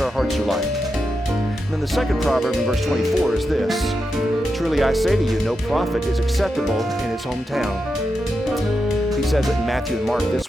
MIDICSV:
0, 0, Header, 1, 7, 480
1, 0, Start_track
1, 0, Tempo, 318640
1, 1424, Time_signature, 3, 2, 24, 8
1, 15701, End_track
2, 0, Start_track
2, 0, Title_t, "Vibraphone"
2, 0, Program_c, 0, 11
2, 270, Note_on_c, 0, 72, 92
2, 725, Note_on_c, 0, 74, 99
2, 771, Note_off_c, 0, 72, 0
2, 1227, Note_on_c, 0, 75, 90
2, 1238, Note_off_c, 0, 74, 0
2, 1405, Note_on_c, 0, 77, 96
2, 1422, Note_off_c, 0, 75, 0
2, 2312, Note_off_c, 0, 77, 0
2, 3210, Note_on_c, 0, 70, 100
2, 3676, Note_off_c, 0, 70, 0
2, 3680, Note_on_c, 0, 72, 103
2, 3828, Note_off_c, 0, 72, 0
2, 3870, Note_on_c, 0, 74, 117
2, 4149, Note_off_c, 0, 74, 0
2, 4184, Note_on_c, 0, 69, 86
2, 5526, Note_off_c, 0, 69, 0
2, 5595, Note_on_c, 0, 77, 100
2, 6066, Note_off_c, 0, 77, 0
2, 6073, Note_on_c, 0, 74, 99
2, 6238, Note_off_c, 0, 74, 0
2, 6269, Note_on_c, 0, 69, 80
2, 6520, Note_off_c, 0, 69, 0
2, 6574, Note_on_c, 0, 70, 91
2, 6714, Note_off_c, 0, 70, 0
2, 6733, Note_on_c, 0, 72, 90
2, 6992, Note_off_c, 0, 72, 0
2, 7068, Note_on_c, 0, 70, 81
2, 7201, Note_off_c, 0, 70, 0
2, 7213, Note_on_c, 0, 69, 83
2, 8092, Note_off_c, 0, 69, 0
2, 8496, Note_on_c, 0, 70, 84
2, 9631, Note_on_c, 0, 72, 86
2, 9639, Note_off_c, 0, 70, 0
2, 9882, Note_off_c, 0, 72, 0
2, 9924, Note_on_c, 0, 74, 80
2, 10084, Note_off_c, 0, 74, 0
2, 10098, Note_on_c, 0, 77, 89
2, 10976, Note_off_c, 0, 77, 0
2, 11347, Note_on_c, 0, 77, 84
2, 11824, Note_off_c, 0, 77, 0
2, 11836, Note_on_c, 0, 74, 87
2, 12001, Note_off_c, 0, 74, 0
2, 12019, Note_on_c, 0, 69, 81
2, 12304, Note_off_c, 0, 69, 0
2, 12339, Note_on_c, 0, 70, 86
2, 12478, Note_off_c, 0, 70, 0
2, 12505, Note_on_c, 0, 72, 91
2, 12788, Note_off_c, 0, 72, 0
2, 12853, Note_on_c, 0, 70, 73
2, 12913, Note_off_c, 0, 70, 0
2, 12984, Note_on_c, 0, 68, 85
2, 13862, Note_off_c, 0, 68, 0
2, 14262, Note_on_c, 0, 77, 84
2, 14680, Note_off_c, 0, 77, 0
2, 14738, Note_on_c, 0, 74, 91
2, 14880, Note_off_c, 0, 74, 0
2, 14955, Note_on_c, 0, 69, 83
2, 15190, Note_off_c, 0, 69, 0
2, 15242, Note_on_c, 0, 70, 87
2, 15374, Note_off_c, 0, 70, 0
2, 15403, Note_on_c, 0, 72, 84
2, 15681, Note_off_c, 0, 72, 0
2, 15701, End_track
3, 0, Start_track
3, 0, Title_t, "Grand piano"
3, 0, Program_c, 1, 0
3, 285, Note_on_c, 1, 58, 64
3, 307, Note_on_c, 1, 60, 63
3, 308, Note_on_c, 1, 63, 62
3, 311, Note_on_c, 1, 62, 64
3, 316, Note_on_c, 1, 67, 74
3, 909, Note_off_c, 1, 58, 0
3, 920, Note_off_c, 1, 60, 0
3, 920, Note_off_c, 1, 63, 0
3, 921, Note_off_c, 1, 62, 0
3, 924, Note_off_c, 1, 67, 0
3, 1402, Note_on_c, 1, 56, 65
3, 1411, Note_on_c, 1, 60, 60
3, 1420, Note_on_c, 1, 62, 56
3, 1423, Note_on_c, 1, 65, 65
3, 1429, Note_on_c, 1, 67, 71
3, 1681, Note_off_c, 1, 56, 0
3, 1685, Note_off_c, 1, 60, 0
3, 1689, Note_off_c, 1, 62, 0
3, 1691, Note_off_c, 1, 65, 0
3, 1694, Note_off_c, 1, 67, 0
3, 1917, Note_on_c, 1, 56, 63
3, 1925, Note_on_c, 1, 60, 59
3, 1929, Note_on_c, 1, 62, 56
3, 1932, Note_on_c, 1, 65, 63
3, 1944, Note_on_c, 1, 70, 66
3, 2177, Note_off_c, 1, 56, 0
3, 2182, Note_off_c, 1, 60, 0
3, 2184, Note_off_c, 1, 62, 0
3, 2185, Note_off_c, 1, 65, 0
3, 2191, Note_off_c, 1, 70, 0
3, 2878, Note_on_c, 1, 57, 77
3, 2878, Note_on_c, 1, 61, 62
3, 2889, Note_on_c, 1, 62, 65
3, 2898, Note_on_c, 1, 64, 68
3, 2898, Note_on_c, 1, 66, 84
3, 3137, Note_off_c, 1, 57, 0
3, 3137, Note_off_c, 1, 61, 0
3, 3142, Note_off_c, 1, 62, 0
3, 3146, Note_off_c, 1, 64, 0
3, 3146, Note_off_c, 1, 66, 0
3, 3181, Note_on_c, 1, 58, 68
3, 3181, Note_on_c, 1, 65, 56
3, 3183, Note_on_c, 1, 62, 59
3, 3186, Note_on_c, 1, 63, 59
3, 3205, Note_on_c, 1, 67, 72
3, 4199, Note_off_c, 1, 58, 0
3, 4199, Note_off_c, 1, 65, 0
3, 4200, Note_off_c, 1, 62, 0
3, 4201, Note_off_c, 1, 63, 0
3, 4211, Note_off_c, 1, 67, 0
3, 4303, Note_on_c, 1, 62, 63
3, 4309, Note_on_c, 1, 60, 69
3, 4309, Note_on_c, 1, 63, 64
3, 4319, Note_on_c, 1, 67, 60
3, 4322, Note_on_c, 1, 69, 71
3, 4567, Note_off_c, 1, 62, 0
3, 4570, Note_off_c, 1, 60, 0
3, 4570, Note_off_c, 1, 63, 0
3, 4575, Note_off_c, 1, 67, 0
3, 4576, Note_off_c, 1, 69, 0
3, 4783, Note_on_c, 1, 60, 53
3, 4785, Note_on_c, 1, 62, 51
3, 4789, Note_on_c, 1, 63, 51
3, 4797, Note_on_c, 1, 67, 50
3, 4802, Note_on_c, 1, 69, 65
3, 5496, Note_off_c, 1, 60, 0
3, 5497, Note_off_c, 1, 62, 0
3, 5499, Note_off_c, 1, 63, 0
3, 5503, Note_off_c, 1, 67, 0
3, 5505, Note_off_c, 1, 69, 0
3, 5743, Note_on_c, 1, 58, 58
3, 5756, Note_on_c, 1, 62, 53
3, 5761, Note_on_c, 1, 69, 68
3, 5767, Note_on_c, 1, 65, 54
3, 6006, Note_off_c, 1, 58, 0
3, 6012, Note_off_c, 1, 62, 0
3, 6015, Note_off_c, 1, 69, 0
3, 6018, Note_off_c, 1, 65, 0
3, 6221, Note_on_c, 1, 62, 56
3, 6224, Note_on_c, 1, 58, 61
3, 6226, Note_on_c, 1, 65, 61
3, 6227, Note_on_c, 1, 69, 74
3, 6935, Note_off_c, 1, 62, 0
3, 6936, Note_off_c, 1, 58, 0
3, 6937, Note_off_c, 1, 65, 0
3, 6938, Note_off_c, 1, 69, 0
3, 7180, Note_on_c, 1, 60, 70
3, 7181, Note_on_c, 1, 63, 61
3, 7188, Note_on_c, 1, 67, 65
3, 7189, Note_on_c, 1, 69, 81
3, 7444, Note_off_c, 1, 60, 0
3, 7445, Note_off_c, 1, 63, 0
3, 7448, Note_off_c, 1, 67, 0
3, 7449, Note_off_c, 1, 69, 0
3, 7667, Note_on_c, 1, 60, 51
3, 7670, Note_on_c, 1, 63, 54
3, 7681, Note_on_c, 1, 67, 52
3, 7693, Note_on_c, 1, 72, 61
3, 8379, Note_off_c, 1, 60, 0
3, 8380, Note_off_c, 1, 63, 0
3, 8385, Note_off_c, 1, 67, 0
3, 8392, Note_off_c, 1, 72, 0
3, 8626, Note_on_c, 1, 60, 71
3, 8633, Note_on_c, 1, 65, 65
3, 8639, Note_on_c, 1, 69, 72
3, 8640, Note_on_c, 1, 62, 66
3, 8888, Note_off_c, 1, 60, 0
3, 8892, Note_off_c, 1, 65, 0
3, 8894, Note_off_c, 1, 69, 0
3, 8895, Note_off_c, 1, 62, 0
3, 9866, Note_on_c, 1, 59, 67
3, 9880, Note_on_c, 1, 62, 60
3, 9890, Note_on_c, 1, 65, 57
3, 9892, Note_on_c, 1, 69, 72
3, 10495, Note_off_c, 1, 59, 0
3, 10502, Note_off_c, 1, 62, 0
3, 10507, Note_off_c, 1, 65, 0
3, 10507, Note_off_c, 1, 69, 0
3, 11313, Note_on_c, 1, 58, 65
3, 11320, Note_on_c, 1, 62, 56
3, 11329, Note_on_c, 1, 63, 57
3, 11335, Note_on_c, 1, 65, 71
3, 11477, Note_off_c, 1, 58, 0
3, 11480, Note_off_c, 1, 62, 0
3, 11485, Note_off_c, 1, 63, 0
3, 11488, Note_off_c, 1, 65, 0
3, 12727, Note_on_c, 1, 60, 72
3, 12737, Note_on_c, 1, 62, 68
3, 12753, Note_on_c, 1, 63, 62
3, 12757, Note_on_c, 1, 66, 82
3, 12905, Note_off_c, 1, 60, 0
3, 12910, Note_off_c, 1, 62, 0
3, 12918, Note_off_c, 1, 63, 0
3, 12920, Note_off_c, 1, 66, 0
3, 13879, Note_on_c, 1, 60, 64
3, 13885, Note_on_c, 1, 62, 57
3, 13905, Note_on_c, 1, 63, 56
3, 13906, Note_on_c, 1, 66, 65
3, 14158, Note_off_c, 1, 60, 0
3, 14161, Note_off_c, 1, 62, 0
3, 14171, Note_off_c, 1, 63, 0
3, 14172, Note_off_c, 1, 66, 0
3, 15337, Note_on_c, 1, 58, 62
3, 15338, Note_on_c, 1, 62, 61
3, 15345, Note_on_c, 1, 65, 53
3, 15361, Note_on_c, 1, 69, 72
3, 15610, Note_off_c, 1, 58, 0
3, 15610, Note_off_c, 1, 62, 0
3, 15613, Note_off_c, 1, 65, 0
3, 15622, Note_off_c, 1, 69, 0
3, 15701, End_track
4, 0, Start_track
4, 0, Title_t, "Tenor saxophone"
4, 0, Program_c, 2, 66
4, 5553, Note_on_c, 2, 65, 92
4, 5998, Note_off_c, 2, 65, 0
4, 6034, Note_on_c, 2, 62, 69
4, 6192, Note_off_c, 2, 62, 0
4, 6201, Note_on_c, 2, 57, 68
4, 6484, Note_off_c, 2, 57, 0
4, 6495, Note_on_c, 2, 58, 73
4, 6671, Note_off_c, 2, 58, 0
4, 6685, Note_on_c, 2, 60, 68
4, 6966, Note_off_c, 2, 60, 0
4, 6981, Note_on_c, 2, 58, 65
4, 7154, Note_off_c, 2, 58, 0
4, 7193, Note_on_c, 2, 57, 86
4, 8082, Note_off_c, 2, 57, 0
4, 8459, Note_on_c, 2, 58, 75
4, 9527, Note_off_c, 2, 58, 0
4, 9593, Note_on_c, 2, 60, 70
4, 9862, Note_off_c, 2, 60, 0
4, 9895, Note_on_c, 2, 62, 73
4, 10053, Note_off_c, 2, 62, 0
4, 10067, Note_on_c, 2, 65, 88
4, 10961, Note_off_c, 2, 65, 0
4, 11330, Note_on_c, 2, 65, 78
4, 11769, Note_off_c, 2, 65, 0
4, 11817, Note_on_c, 2, 62, 71
4, 11975, Note_off_c, 2, 62, 0
4, 12035, Note_on_c, 2, 57, 65
4, 12285, Note_off_c, 2, 57, 0
4, 12324, Note_on_c, 2, 58, 64
4, 12470, Note_off_c, 2, 58, 0
4, 12508, Note_on_c, 2, 60, 67
4, 12762, Note_off_c, 2, 60, 0
4, 12823, Note_on_c, 2, 58, 70
4, 12889, Note_off_c, 2, 58, 0
4, 13011, Note_on_c, 2, 56, 81
4, 13876, Note_off_c, 2, 56, 0
4, 14215, Note_on_c, 2, 65, 76
4, 14655, Note_off_c, 2, 65, 0
4, 14697, Note_on_c, 2, 62, 62
4, 14858, Note_off_c, 2, 62, 0
4, 14874, Note_on_c, 2, 57, 63
4, 15147, Note_off_c, 2, 57, 0
4, 15160, Note_on_c, 2, 58, 60
4, 15330, Note_off_c, 2, 58, 0
4, 15358, Note_on_c, 2, 60, 64
4, 15630, Note_off_c, 2, 60, 0
4, 15701, End_track
5, 0, Start_track
5, 0, Title_t, "Upright bass"
5, 0, Program_c, 3, 32
5, 0, Note_on_c, 3, 39, 81
5, 447, Note_off_c, 3, 39, 0
5, 463, Note_on_c, 3, 38, 90
5, 929, Note_off_c, 3, 38, 0
5, 944, Note_on_c, 3, 36, 86
5, 1404, Note_off_c, 3, 36, 0
5, 1413, Note_on_c, 3, 34, 80
5, 1882, Note_off_c, 3, 34, 0
5, 1896, Note_on_c, 3, 32, 91
5, 2363, Note_off_c, 3, 32, 0
5, 2383, Note_on_c, 3, 31, 87
5, 2846, Note_off_c, 3, 31, 0
5, 2859, Note_on_c, 3, 34, 84
5, 3324, Note_off_c, 3, 34, 0
5, 3341, Note_on_c, 3, 38, 95
5, 3804, Note_off_c, 3, 38, 0
5, 3814, Note_on_c, 3, 43, 90
5, 4280, Note_off_c, 3, 43, 0
5, 4297, Note_on_c, 3, 41, 85
5, 4761, Note_off_c, 3, 41, 0
5, 4771, Note_on_c, 3, 39, 100
5, 5225, Note_off_c, 3, 39, 0
5, 5234, Note_on_c, 3, 38, 85
5, 5708, Note_off_c, 3, 38, 0
5, 5733, Note_on_c, 3, 31, 79
5, 6198, Note_off_c, 3, 31, 0
5, 6214, Note_on_c, 3, 33, 88
5, 6678, Note_off_c, 3, 33, 0
5, 6691, Note_on_c, 3, 34, 80
5, 7157, Note_off_c, 3, 34, 0
5, 7172, Note_on_c, 3, 29, 80
5, 7629, Note_off_c, 3, 29, 0
5, 7639, Note_on_c, 3, 31, 87
5, 8111, Note_off_c, 3, 31, 0
5, 8126, Note_on_c, 3, 33, 85
5, 8595, Note_off_c, 3, 33, 0
5, 8612, Note_on_c, 3, 34, 88
5, 9069, Note_off_c, 3, 34, 0
5, 9078, Note_on_c, 3, 36, 82
5, 9546, Note_off_c, 3, 36, 0
5, 9555, Note_on_c, 3, 38, 83
5, 10030, Note_off_c, 3, 38, 0
5, 10038, Note_on_c, 3, 43, 78
5, 10512, Note_off_c, 3, 43, 0
5, 10527, Note_on_c, 3, 39, 82
5, 10798, Note_off_c, 3, 39, 0
5, 11005, Note_on_c, 3, 38, 82
5, 11476, Note_off_c, 3, 38, 0
5, 11488, Note_on_c, 3, 36, 84
5, 11950, Note_off_c, 3, 36, 0
5, 11959, Note_on_c, 3, 34, 82
5, 12433, Note_off_c, 3, 34, 0
5, 12450, Note_on_c, 3, 33, 87
5, 12593, Note_off_c, 3, 33, 0
5, 12593, Note_on_c, 3, 31, 57
5, 12738, Note_off_c, 3, 31, 0
5, 12747, Note_on_c, 3, 27, 71
5, 12910, Note_off_c, 3, 27, 0
5, 12930, Note_on_c, 3, 32, 79
5, 13400, Note_off_c, 3, 32, 0
5, 13409, Note_on_c, 3, 34, 90
5, 13880, Note_off_c, 3, 34, 0
5, 13899, Note_on_c, 3, 36, 83
5, 14366, Note_off_c, 3, 36, 0
5, 14387, Note_on_c, 3, 38, 79
5, 14845, Note_off_c, 3, 38, 0
5, 14854, Note_on_c, 3, 39, 85
5, 15325, Note_off_c, 3, 39, 0
5, 15349, Note_on_c, 3, 41, 83
5, 15701, Note_off_c, 3, 41, 0
5, 15701, End_track
6, 0, Start_track
6, 0, Title_t, "Muted upright bass strokes"
6, 10807, Note_on_c, 9, 29, 38
6, 10958, Note_off_c, 9, 29, 0
6, 15701, End_track
7, 0, Start_track
7, 0, Title_t, "Drums"
7, 277, Note_on_c, 9, 36, 64
7, 427, Note_off_c, 9, 36, 0
7, 455, Note_on_c, 9, 44, 60
7, 455, Note_on_c, 9, 51, 76
7, 459, Note_on_c, 9, 36, 21
7, 606, Note_off_c, 9, 44, 0
7, 606, Note_off_c, 9, 51, 0
7, 609, Note_off_c, 9, 36, 0
7, 760, Note_on_c, 9, 38, 47
7, 761, Note_on_c, 9, 51, 51
7, 910, Note_off_c, 9, 38, 0
7, 912, Note_off_c, 9, 51, 0
7, 937, Note_on_c, 9, 36, 26
7, 939, Note_on_c, 9, 44, 56
7, 939, Note_on_c, 9, 51, 71
7, 1087, Note_off_c, 9, 36, 0
7, 1090, Note_off_c, 9, 44, 0
7, 1090, Note_off_c, 9, 51, 0
7, 1099, Note_on_c, 9, 38, 31
7, 1231, Note_on_c, 9, 51, 47
7, 1250, Note_off_c, 9, 38, 0
7, 1250, Note_on_c, 9, 38, 43
7, 1381, Note_off_c, 9, 51, 0
7, 1401, Note_off_c, 9, 38, 0
7, 1413, Note_on_c, 9, 36, 26
7, 1415, Note_on_c, 9, 51, 73
7, 1564, Note_off_c, 9, 36, 0
7, 1565, Note_off_c, 9, 51, 0
7, 1891, Note_on_c, 9, 44, 53
7, 1891, Note_on_c, 9, 51, 69
7, 1894, Note_on_c, 9, 36, 19
7, 2042, Note_off_c, 9, 44, 0
7, 2042, Note_off_c, 9, 51, 0
7, 2045, Note_off_c, 9, 36, 0
7, 2373, Note_on_c, 9, 51, 63
7, 2377, Note_on_c, 9, 36, 23
7, 2524, Note_off_c, 9, 51, 0
7, 2528, Note_off_c, 9, 36, 0
7, 2857, Note_on_c, 9, 51, 72
7, 2858, Note_on_c, 9, 36, 27
7, 3008, Note_off_c, 9, 36, 0
7, 3008, Note_off_c, 9, 51, 0
7, 3157, Note_on_c, 9, 36, 67
7, 3308, Note_off_c, 9, 36, 0
7, 3339, Note_on_c, 9, 36, 23
7, 3347, Note_on_c, 9, 44, 57
7, 3347, Note_on_c, 9, 51, 77
7, 3490, Note_off_c, 9, 36, 0
7, 3498, Note_off_c, 9, 44, 0
7, 3498, Note_off_c, 9, 51, 0
7, 3648, Note_on_c, 9, 51, 53
7, 3799, Note_off_c, 9, 51, 0
7, 3815, Note_on_c, 9, 44, 55
7, 3815, Note_on_c, 9, 51, 79
7, 3818, Note_on_c, 9, 36, 21
7, 3966, Note_off_c, 9, 44, 0
7, 3966, Note_off_c, 9, 51, 0
7, 3968, Note_off_c, 9, 36, 0
7, 4115, Note_on_c, 9, 36, 85
7, 4117, Note_on_c, 9, 49, 86
7, 4265, Note_off_c, 9, 36, 0
7, 4267, Note_off_c, 9, 49, 0
7, 4593, Note_on_c, 9, 38, 36
7, 4594, Note_on_c, 9, 51, 53
7, 4743, Note_off_c, 9, 38, 0
7, 4745, Note_off_c, 9, 51, 0
7, 4767, Note_on_c, 9, 36, 21
7, 4769, Note_on_c, 9, 44, 71
7, 4769, Note_on_c, 9, 51, 74
7, 4917, Note_off_c, 9, 36, 0
7, 4920, Note_off_c, 9, 44, 0
7, 4920, Note_off_c, 9, 51, 0
7, 5064, Note_on_c, 9, 51, 49
7, 5066, Note_on_c, 9, 36, 64
7, 5215, Note_off_c, 9, 51, 0
7, 5216, Note_off_c, 9, 36, 0
7, 5408, Note_on_c, 9, 48, 59
7, 5559, Note_off_c, 9, 48, 0
7, 5565, Note_on_c, 9, 38, 88
7, 5716, Note_off_c, 9, 38, 0
7, 5731, Note_on_c, 9, 36, 66
7, 5743, Note_on_c, 9, 49, 67
7, 5882, Note_off_c, 9, 36, 0
7, 5894, Note_off_c, 9, 49, 0
7, 6208, Note_on_c, 9, 36, 21
7, 6212, Note_on_c, 9, 44, 60
7, 6212, Note_on_c, 9, 51, 59
7, 6358, Note_off_c, 9, 36, 0
7, 6363, Note_off_c, 9, 44, 0
7, 6363, Note_off_c, 9, 51, 0
7, 6689, Note_on_c, 9, 36, 21
7, 6702, Note_on_c, 9, 44, 60
7, 6702, Note_on_c, 9, 51, 66
7, 6840, Note_off_c, 9, 36, 0
7, 6853, Note_off_c, 9, 44, 0
7, 6853, Note_off_c, 9, 51, 0
7, 7006, Note_on_c, 9, 51, 44
7, 7156, Note_off_c, 9, 51, 0
7, 7171, Note_on_c, 9, 36, 26
7, 7189, Note_on_c, 9, 51, 58
7, 7322, Note_off_c, 9, 36, 0
7, 7339, Note_off_c, 9, 51, 0
7, 7645, Note_on_c, 9, 44, 53
7, 7645, Note_on_c, 9, 51, 67
7, 7646, Note_on_c, 9, 36, 19
7, 7796, Note_off_c, 9, 44, 0
7, 7796, Note_off_c, 9, 51, 0
7, 7797, Note_off_c, 9, 36, 0
7, 7940, Note_on_c, 9, 38, 48
7, 7941, Note_on_c, 9, 51, 46
7, 8090, Note_off_c, 9, 38, 0
7, 8092, Note_off_c, 9, 51, 0
7, 8124, Note_on_c, 9, 36, 25
7, 8133, Note_on_c, 9, 51, 61
7, 8275, Note_off_c, 9, 36, 0
7, 8283, Note_off_c, 9, 51, 0
7, 8419, Note_on_c, 9, 51, 74
7, 8424, Note_on_c, 9, 36, 75
7, 8569, Note_off_c, 9, 51, 0
7, 8575, Note_off_c, 9, 36, 0
7, 9071, Note_on_c, 9, 44, 57
7, 9071, Note_on_c, 9, 51, 58
7, 9080, Note_on_c, 9, 36, 18
7, 9222, Note_off_c, 9, 44, 0
7, 9222, Note_off_c, 9, 51, 0
7, 9231, Note_off_c, 9, 36, 0
7, 9375, Note_on_c, 9, 51, 43
7, 9526, Note_off_c, 9, 51, 0
7, 9555, Note_on_c, 9, 44, 53
7, 9555, Note_on_c, 9, 51, 67
7, 9561, Note_on_c, 9, 36, 22
7, 9706, Note_off_c, 9, 44, 0
7, 9706, Note_off_c, 9, 51, 0
7, 9711, Note_off_c, 9, 36, 0
7, 9866, Note_on_c, 9, 51, 43
7, 10016, Note_off_c, 9, 51, 0
7, 10043, Note_on_c, 9, 36, 26
7, 10047, Note_on_c, 9, 51, 61
7, 10194, Note_off_c, 9, 36, 0
7, 10197, Note_off_c, 9, 51, 0
7, 10215, Note_on_c, 9, 38, 27
7, 10366, Note_off_c, 9, 38, 0
7, 10370, Note_on_c, 9, 38, 42
7, 10521, Note_off_c, 9, 38, 0
7, 10523, Note_on_c, 9, 36, 20
7, 10527, Note_on_c, 9, 44, 57
7, 10527, Note_on_c, 9, 51, 58
7, 10673, Note_off_c, 9, 36, 0
7, 10678, Note_off_c, 9, 44, 0
7, 10678, Note_off_c, 9, 51, 0
7, 10839, Note_on_c, 9, 51, 46
7, 10990, Note_off_c, 9, 51, 0
7, 11005, Note_on_c, 9, 36, 22
7, 11021, Note_on_c, 9, 51, 58
7, 11156, Note_off_c, 9, 36, 0
7, 11172, Note_off_c, 9, 51, 0
7, 11485, Note_on_c, 9, 36, 25
7, 11498, Note_on_c, 9, 51, 62
7, 11636, Note_off_c, 9, 36, 0
7, 11648, Note_off_c, 9, 51, 0
7, 11964, Note_on_c, 9, 36, 21
7, 11976, Note_on_c, 9, 44, 49
7, 11976, Note_on_c, 9, 51, 58
7, 12115, Note_off_c, 9, 36, 0
7, 12127, Note_off_c, 9, 44, 0
7, 12127, Note_off_c, 9, 51, 0
7, 12278, Note_on_c, 9, 51, 45
7, 12428, Note_off_c, 9, 51, 0
7, 12444, Note_on_c, 9, 36, 20
7, 12450, Note_on_c, 9, 44, 51
7, 12450, Note_on_c, 9, 51, 67
7, 12594, Note_off_c, 9, 36, 0
7, 12600, Note_off_c, 9, 44, 0
7, 12600, Note_off_c, 9, 51, 0
7, 12757, Note_on_c, 9, 51, 46
7, 12907, Note_off_c, 9, 51, 0
7, 12925, Note_on_c, 9, 51, 62
7, 12927, Note_on_c, 9, 36, 27
7, 13076, Note_off_c, 9, 51, 0
7, 13077, Note_off_c, 9, 36, 0
7, 13409, Note_on_c, 9, 36, 26
7, 13416, Note_on_c, 9, 51, 59
7, 13559, Note_off_c, 9, 36, 0
7, 13567, Note_off_c, 9, 51, 0
7, 13715, Note_on_c, 9, 38, 43
7, 13865, Note_off_c, 9, 38, 0
7, 13893, Note_on_c, 9, 36, 22
7, 13899, Note_on_c, 9, 44, 51
7, 13899, Note_on_c, 9, 51, 69
7, 14044, Note_off_c, 9, 36, 0
7, 14049, Note_off_c, 9, 44, 0
7, 14049, Note_off_c, 9, 51, 0
7, 14202, Note_on_c, 9, 38, 76
7, 14204, Note_on_c, 9, 51, 69
7, 14353, Note_off_c, 9, 38, 0
7, 14355, Note_off_c, 9, 51, 0
7, 14676, Note_on_c, 9, 36, 51
7, 14827, Note_off_c, 9, 36, 0
7, 14861, Note_on_c, 9, 44, 62
7, 14861, Note_on_c, 9, 51, 64
7, 15012, Note_off_c, 9, 44, 0
7, 15012, Note_off_c, 9, 51, 0
7, 15169, Note_on_c, 9, 51, 45
7, 15319, Note_off_c, 9, 51, 0
7, 15347, Note_on_c, 9, 36, 20
7, 15360, Note_on_c, 9, 44, 51
7, 15360, Note_on_c, 9, 51, 67
7, 15498, Note_off_c, 9, 36, 0
7, 15511, Note_off_c, 9, 44, 0
7, 15511, Note_off_c, 9, 51, 0
7, 15644, Note_on_c, 9, 36, 48
7, 15646, Note_on_c, 9, 51, 44
7, 15701, Note_off_c, 9, 36, 0
7, 15701, Note_off_c, 9, 51, 0
7, 15701, End_track
0, 0, End_of_file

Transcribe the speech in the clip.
our hearts are like. And then the second proverb in verse 24 is this Truly I say to you, no prophet is acceptable in his hometown. He says it in Matthew and Mark this